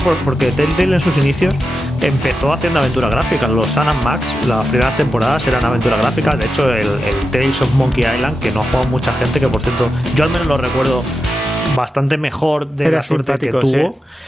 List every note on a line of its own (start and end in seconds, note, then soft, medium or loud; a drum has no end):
0.00 0.17 F#1 medium
0.00 0.19 F#2 medium
0.00 0.19 C#3 medium
0.00 0.20 F#3 loud
0.00 kick medium
0.19 0.36 F#1 medium
0.19 0.38 F#2 medium
0.19 0.38 C#3 medium
0.39 0.73 F#1 medium
0.39 0.58 F#2 medium
0.39 0.58 C#3 medium
0.39 snare loud
0.39 open hi-hat medium
0.59 0.79 F#2 medium
0.59 0.80 C#3 medium
0.59 0.79 F#3 medium
0.71 kick medium
0.80 1.13 F#1 medium
0.80 0.99 F#2 medium
0.80 0.99 C#3 medium
0.80 kick medium
0.80 open hi-hat medium
1.01 1.19 F#2 medium
1.01 1.20 C#3 medium
1.01 1.20 F#3 medium
1.20 1.37 C#2 medium
1.20 1.39 F#2 medium
1.20 1.39 C#3 medium
1.20 snare loud
1.20 open hi-hat medium
1.41 1.58 F#1 medium
1.41 1.59 F#2 medium
1.41 1.60 C#3 medium
1.51 kick medium
1.60 1.77 E1 medium
1.60 1.79 E2 medium
1.60 1.80 B2 medium
1.60 1.80 E3 medium
1.60 kick loud
1.60 open hi-hat medium
1.81 1.97 E1 medium
1.81 1.98 E2 medium
1.81 1.98 B2 medium
1.99 2.18 E1 medium
1.99 2.18 E2 medium
1.99 2.18 B2 medium
1.99 snare loud
1.99 open hi-hat medium
2.19 2.37 E1 medium
2.19 2.39 E2 medium
2.19 2.40 B2 medium
2.19 2.40 E3 medium
2.31 kick medium
2.40 2.57 D2 medium
2.40 2.59 E2 medium
2.40 2.59 B2 medium
2.40 kick medium
2.40 open hi-hat soft
2.61 2.78 E1 medium
2.61 2.80 E2 medium
2.61 2.80 B2 medium
2.61 2.81 E3 medium
2.81 3.15 E1 medium
2.81 2.99 E2 medium
2.81 2.99 B2 medium
2.81 snare loud
2.81 open hi-hat medium
3.00 3.19 E2 medium
3.00 3.19 B2 medium
3.12 kick medium
3.19 3.38 D2 medium
3.19 3.37 D3 medium
3.19 3.38 A3 loud
3.19 3.40 D4 medium
3.19 kick medium
3.19 open hi-hat medium
3.39 3.58 D2 medium
3.39 3.58 D3 medium
3.39 3.59 A3 medium
3.60 3.94 D2 medium
3.60 3.79 D3 medium
3.60 3.79 A3 medium
3.60 snare loud
3.60 open hi-hat medium
3.80 4.00 D3 medium
3.80 4.00 A3 medium
3.80 4.00 D4 medium
3.92 kick medium
4.02 4.34 D2 medium
4.02 4.19 D3 medium
4.02 4.20 A3 medium
4.02 kick medium
4.02 open hi-hat medium
4.21 4.39 D3 medium
4.21 4.40 A3 medium
4.21 4.41 D4 medium
4.40 4.58 A1 medium
4.40 4.59 D3 medium
4.40 4.59 A3 medium
4.40 snare loud
4.40 open hi-hat medium
4.60 4.78 D2 medium
4.60 4.79 D3 medium
4.60 4.79 A3 medium
4.60 snare medium
4.81 4.98 A1 medium
4.81 4.99 A2 medium
4.81 5.00 E3 medium
4.81 5.01 A3 medium
4.81 kick loud
4.81 open hi-hat medium
5.00 5.18 A1 medium
5.00 5.19 A2 medium
5.00 5.20 E3 medium
5.21 5.37 A1 medium
5.21 5.39 A2 medium
5.21 5.39 E3 medium
5.21 snare loud
5.21 open hi-hat medium
5.40 5.59 A1 medium
5.40 5.60 A2 medium
5.40 5.60 E3 loud
5.40 5.60 A3 medium
5.51 kick medium
5.61 5.78 F#2 medium
5.61 5.79 A2 medium
5.61 5.80 E3 medium
5.61 kick medium
5.61 open hi-hat soft
5.81 5.98 A1 medium
5.81 5.99 A2 medium
5.81 5.99 E3 medium
5.81 6.01 A3 loud
6.00 6.35 A1 medium
6.00 6.19 A2 medium
6.00 6.19 E3 medium
6.00 snare loud
6.00 open hi-hat medium
6.20 6.39 A2 medium
6.20 6.40 E3 medium
6.31 kick medium
6.39 6.58 F#1 medium
6.39 6.59 F#2 medium
6.39 6.59 C#3 loud
6.39 6.60 F#3 loud
6.39 kick medium
6.39 open hi-hat soft
6.60 6.79 F#1 medium
6.60 6.79 F#2 medium
6.60 6.79 C#3 medium
6.80 7.15 F#1 medium
6.80 6.98 F#2 medium
6.80 6.98 C#3 medium
6.80 snare loud
6.80 open hi-hat medium
6.99 7.19 F#2 medium
6.99 7.19 C#3 medium
6.99 7.20 F#3 medium
7.12 kick medium
7.20 7.54 F#1 medium
7.20 7.39 F#2 medium
7.20 7.39 C#3 medium
7.20 kick medium
7.20 open hi-hat medium
7.41 7.60 F#2 medium
7.41 7.61 C#3 medium
7.41 7.61 F#3 medium
7.62 7.78 C#2 medium
7.62 7.79 F#2 medium
7.62 7.80 C#3 medium
7.62 snare loud
7.62 open hi-hat medium
7.80 7.99 D2 medium
7.80 7.99 F#2 medium
7.80 8.00 C#3 medium
7.92 kick medium
8.02 8.19 E1 medium
8.02 8.21 E2 medium
8.02 8.20 B2 medium
8.02 8.21 E3 medium
8.02 kick loud
8.02 open hi-hat medium
8.21 8.38 E1 medium
8.21 8.40 E2 medium
8.21 8.40 B2 medium
8.41 8.59 E1 medium
8.41 8.60 E2 medium
8.41 8.60 B2 medium
8.41 snare loud
8.41 open hi-hat medium
8.62 8.78 E1 medium
8.62 8.81 E2 medium
8.62 8.81 B2 medium
8.62 8.82 E3 loud
8.73 kick medium
8.83 8.99 D2 medium
8.83 9.01 E2 medium
8.83 9.01 B2 medium
8.83 kick medium
8.83 open hi-hat medium
9.03 9.19 E1 medium
9.03 9.22 E2 medium
9.03 9.22 B2 medium
9.03 9.22 E3 medium
9.22 9.55 E1 medium
9.22 9.41 E2 medium
9.22 9.42 B2 medium
9.22 snare loud
9.22 open hi-hat medium
9.44 9.62 E2 medium
9.44 9.62 B2 medium
9.54 kick medium
9.64 9.80 E1 medium
9.64 9.83 E2 medium
9.64 9.84 B2 medium
9.64 9.83 E3 loud
9.64 kick medium
9.64 open hi-hat medium
9.84 10.00 E1 medium
9.84 10.02 E2 medium
9.84 10.03 B2 medium
10.05 10.37 E1 medium
10.05 10.22 E2 medium
10.05 10.23 B2 medium
10.05 snare loud
10.05 open hi-hat medium
10.24 10.42 E2 medium
10.24 10.42 B2 medium
10.24 10.44 E3 medium
10.34 kick medium
10.43 10.77 E1 medium
10.43 10.62 E2 medium
10.43 10.62 B2 medium
10.43 kick medium
10.43 open hi-hat medium
10.64 10.83 E2 medium
10.64 10.83 B2 medium
10.64 10.83 E3 medium
10.84 11.02 B1 medium
10.84 11.02 E2 medium
10.84 11.03 B2 medium
10.84 snare loud
10.84 open hi-hat medium
11.05 11.22 E1 medium
11.05 11.23 E2 medium
11.05 11.23 B2 medium
11.05 snare medium
11.24 11.37 A1 medium
11.24 11.76 A2 medium
11.24 11.76 E3 loud
11.24 11.76 A3 loud
11.24 kick loud
11.24 crash loud
11.46 11.58 A1 medium
11.64 11.76 A1 medium
11.64 snare loud
11.64 open hi-hat medium